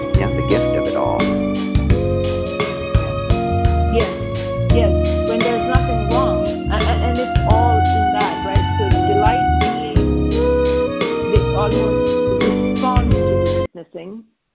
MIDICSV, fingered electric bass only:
0, 0, Header, 1, 3, 480
1, 0, Start_track
1, 0, Tempo, 700935
1, 1299, Time_signature, 4, 2, 24, 8
1, 9353, End_track
2, 0, Start_track
2, 0, Title_t, "Fingered electric bass"
2, 0, Program_c, 0, 33
2, 99, Note_on_c, 0, 35, 88
2, 524, Note_off_c, 0, 35, 0
2, 721, Note_on_c, 0, 32, 79
2, 819, Note_off_c, 0, 32, 0
2, 819, Note_on_c, 0, 31, 90
2, 1032, Note_off_c, 0, 31, 0
2, 1199, Note_on_c, 0, 37, 78
2, 1288, Note_off_c, 0, 37, 0
2, 1302, Note_on_c, 0, 30, 91
2, 1637, Note_off_c, 0, 30, 0
2, 2018, Note_on_c, 0, 32, 78
2, 2231, Note_off_c, 0, 32, 0
2, 2400, Note_on_c, 0, 42, 74
2, 2489, Note_off_c, 0, 42, 0
2, 2500, Note_on_c, 0, 39, 80
2, 2623, Note_off_c, 0, 39, 0
2, 2639, Note_on_c, 0, 37, 73
2, 2728, Note_off_c, 0, 37, 0
2, 2877, Note_on_c, 0, 32, 72
2, 2967, Note_off_c, 0, 32, 0
2, 2979, Note_on_c, 0, 32, 71
2, 3103, Note_off_c, 0, 32, 0
2, 3120, Note_on_c, 0, 34, 70
2, 3208, Note_off_c, 0, 34, 0
2, 3218, Note_on_c, 0, 39, 94
2, 3554, Note_off_c, 0, 39, 0
2, 3938, Note_on_c, 0, 36, 80
2, 4364, Note_off_c, 0, 36, 0
2, 4560, Note_on_c, 0, 37, 83
2, 4649, Note_off_c, 0, 37, 0
2, 4662, Note_on_c, 0, 39, 75
2, 4873, Note_off_c, 0, 39, 0
2, 5037, Note_on_c, 0, 36, 63
2, 5127, Note_off_c, 0, 36, 0
2, 5139, Note_on_c, 0, 41, 92
2, 5475, Note_off_c, 0, 41, 0
2, 5858, Note_on_c, 0, 42, 85
2, 6283, Note_off_c, 0, 42, 0
2, 6483, Note_on_c, 0, 39, 77
2, 6570, Note_off_c, 0, 39, 0
2, 6821, Note_on_c, 0, 37, 93
2, 7369, Note_off_c, 0, 37, 0
2, 7779, Note_on_c, 0, 35, 88
2, 8204, Note_off_c, 0, 35, 0
2, 8401, Note_on_c, 0, 32, 83
2, 8502, Note_off_c, 0, 32, 0
2, 8502, Note_on_c, 0, 31, 89
2, 8713, Note_off_c, 0, 31, 0
2, 8880, Note_on_c, 0, 37, 81
2, 8968, Note_off_c, 0, 37, 0
2, 8980, Note_on_c, 0, 30, 97
2, 9315, Note_off_c, 0, 30, 0
2, 9353, End_track
3, 0, Start_track
3, 0, Title_t, "Muted fingered electric bass strokes"
3, 6, Note_on_c, 9, 29, 40
3, 75, Note_off_c, 9, 29, 0
3, 583, Note_on_c, 9, 29, 39
3, 652, Note_off_c, 9, 29, 0
3, 1679, Note_on_c, 9, 29, 39
3, 1747, Note_off_c, 9, 29, 0
3, 1919, Note_on_c, 9, 29, 40
3, 1987, Note_off_c, 9, 29, 0
3, 3598, Note_on_c, 9, 29, 42
3, 3667, Note_off_c, 9, 29, 0
3, 3840, Note_on_c, 9, 29, 41
3, 3909, Note_off_c, 9, 29, 0
3, 4420, Note_on_c, 9, 29, 45
3, 4488, Note_off_c, 9, 29, 0
3, 5520, Note_on_c, 9, 29, 43
3, 5588, Note_off_c, 9, 29, 0
3, 5762, Note_on_c, 9, 29, 43
3, 5830, Note_off_c, 9, 29, 0
3, 6342, Note_on_c, 9, 29, 43
3, 6411, Note_off_c, 9, 29, 0
3, 7444, Note_on_c, 9, 29, 45
3, 7513, Note_off_c, 9, 29, 0
3, 7680, Note_on_c, 9, 29, 42
3, 7749, Note_off_c, 9, 29, 0
3, 8264, Note_on_c, 9, 29, 44
3, 8333, Note_off_c, 9, 29, 0
3, 9353, End_track
0, 0, End_of_file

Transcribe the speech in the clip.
yeah the gift of it all mm-hmm. yeah yes yes when there's nothing wrong and it's all in that right so the delight being the almost response to the witnessing,